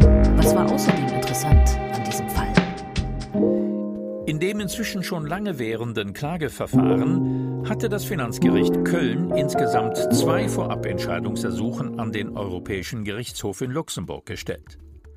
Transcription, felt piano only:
0.00 0.38 G#3 medium
0.00 0.39 D#4 medium
0.00 0.40 F4 medium
0.00 0.41 A#4 medium
0.04 0.41 D#5 medium
0.41 1.96 G#3 medium
0.41 1.97 D#4 medium
0.41 1.98 F4 medium
0.45 1.98 A#4 medium
0.45 1.99 D#5 medium
3.34 6.71 G#3 medium
3.34 6.72 D#4 medium
3.39 6.74 F4 medium
3.39 6.75 A#4 medium
3.45 6.76 C5 medium
6.73 8.41 C3 medium
6.73 8.42 C4 medium
6.78 8.44 D#4 medium
6.78 8.45 F#4 medium
6.84 6.88 A4 medium
6.90 8.50 A#4 medium
8.41 10.10 F3 medium
8.41 10.11 C4 medium
8.47 10.12 D#4 medium
8.47 9.30 F#4 medium
8.52 8.57 G#4 medium
8.59 9.36 A4 medium
9.31 9.54 F#4 soft
9.31 9.53 D#5 medium
9.55 9.72 A4 medium
9.55 9.72 F5 medium
9.74 9.96 A4 medium
9.74 9.96 F#5 medium
9.97 10.38 F#4 soft
9.97 10.37 D#5 medium
10.10 12.83 A#2 medium
10.10 12.83 A#3 medium
10.16 12.83 C#4 medium
10.16 12.67 G#4 medium
10.22 10.26 B4 medium
10.28 12.71 C5 medium

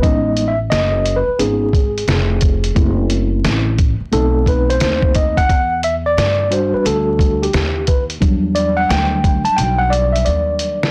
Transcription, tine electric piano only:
0.02 0.52 G#3 medium
0.02 0.52 B3 soft
0.02 0.52 C#4 soft
0.02 0.52 D#4 medium
0.02 0.50 D#5 medium
0.48 0.58 E5 loud
0.70 1.18 D#5 loud
1.16 1.40 B4 medium
1.39 1.70 G#3 medium
1.39 1.70 B3 soft
1.39 1.70 C#4 soft
1.39 1.71 D#4 medium
1.39 3.06 G#4 medium
2.75 3.74 A3 medium
2.75 3.74 C4 soft
2.75 3.75 E4 medium
4.12 5.45 A3 medium
4.12 5.45 C4 medium
4.12 5.45 D#4 medium
4.12 4.48 A4 medium
4.48 4.70 B4 medium
4.70 5.17 C5 loud
5.16 5.38 D#5 medium
5.37 5.80 F#5 loud
5.84 5.94 E5 loud
6.06 6.53 D5 loud
6.51 7.49 G3 medium
6.51 7.49 D4 medium
6.51 7.50 F#4 medium
6.51 6.75 C5 medium
6.74 6.86 B4 medium
6.86 7.44 A4 medium
7.42 7.90 G4 medium
7.88 8.03 B4 medium
8.20 10.90 F#3 medium
8.20 10.90 G3 medium
8.20 10.90 D4 medium
8.55 8.76 D5 medium
8.77 8.90 F#5 loud
8.89 9.42 G5 loud
9.45 9.58 A5 medium
9.56 9.80 G5 loud
9.79 9.92 F#5 medium
9.90 10.14 D5 medium
10.13 10.26 E5 medium
10.25 10.90 D5 medium

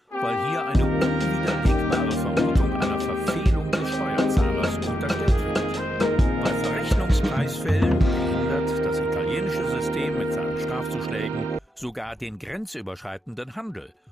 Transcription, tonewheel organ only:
0.75 7.97 D#3 medium
0.75 2.54 G3 medium
0.75 2.54 A#3 medium
0.75 1.64 C4 medium
0.75 1.64 F4 medium
1.65 2.55 C#4 medium
1.65 6.15 G5 medium
2.56 6.15 G#3 medium
2.56 4.35 C4 medium
2.56 4.35 G4 medium
4.37 7.97 A#3 medium
4.37 7.97 F4 medium
6.19 7.99 C4 medium
6.19 7.99 G#4 medium
8.00 11.59 D#3 medium
8.00 11.59 A#3 soft
8.00 11.59 C4 medium
8.00 11.59 F4 medium
8.00 11.59 G4 medium

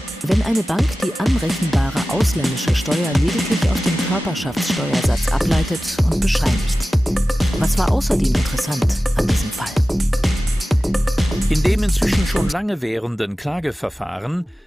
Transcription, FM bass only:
5.04 5.39 D#1 loud
5.41 5.62 D#1 loud
6.11 6.44 D#1 loud
6.46 6.80 D#1 loud
7.06 7.51 D#1 loud
7.53 7.86 D#1 loud
7.88 8.09 D#1 loud
8.11 8.57 D#1 loud
8.82 9.17 D#1 loud
9.19 9.40 D#1 loud
9.89 10.22 D#1 loud
10.24 10.58 D#1 loud
10.84 11.29 D#1 medium
11.31 11.64 D#1 loud
11.65 12.00 F#1 loud
12.02 12.35 D#1 loud
12.36 12.47 D#1 loud

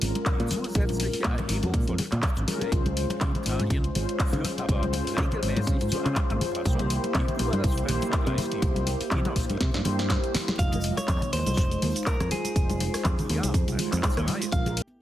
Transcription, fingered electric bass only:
0.02 0.11 G#1 medium
0.40 0.47 A#2 loud
0.75 1.07 A#1 loud
1.14 muted fingered electric bass stroke soft
1.25 1.34 A#2 medium
1.49 1.59 G#1 medium
1.63 1.71 F2 medium
1.74 1.83 A#2 medium
1.88 1.95 F2 medium
2.12 2.20 A#2 medium
2.37 2.44 G#1 medium
2.72 3.04 C#2 medium
3.21 3.31 C#3 medium
3.46 3.55 G#1 medium
3.59 3.67 G#2 medium
3.70 3.88 C#2 loud
3.95 4.04 G#1 medium
4.33 4.41 C#3 loud
4.69 5.00 C#2 medium
5.07 muted fingered electric bass stroke soft
5.18 5.27 C#3 medium
5.43 5.52 G#1 medium
5.56 5.64 G#2 medium
5.67 5.77 C#3 medium
5.81 5.89 G#2 medium
6.05 6.13 C#3 medium
6.30 6.38 G#1 medium
6.66 6.97 C2 medium
7.15 7.24 C3 medium
7.39 7.49 A#1 medium
7.53 7.61 G2 medium
7.64 7.82 C2 loud
7.89 7.98 A#1 medium
8.27 8.34 C3 loud
8.62 8.94 C2 medium
9.01 muted fingered electric bass stroke soft
9.11 9.21 C3 medium
9.36 9.46 A#1 medium
9.50 9.57 G2 medium
9.61 9.70 C3 medium
9.74 9.82 G2 medium
9.85 10.17 G2 medium
10.59 10.90 F1 medium
11.08 11.18 F2 medium
11.33 11.42 D#2 medium
11.47 11.54 C2 medium
11.57 11.75 F1 loud
11.82 11.92 D#2 medium
12.20 12.28 F2 loud
12.56 12.87 F1 loud
12.94 muted fingered electric bass stroke soft
13.05 13.14 F2 medium
13.30 13.39 D#2 medium
13.44 13.51 C2 medium
13.54 13.64 F2 medium
13.68 13.76 C2 medium
13.93 14.00 F2 loud
14.17 14.25 D#2 medium
14.52 14.82 A#1 loud

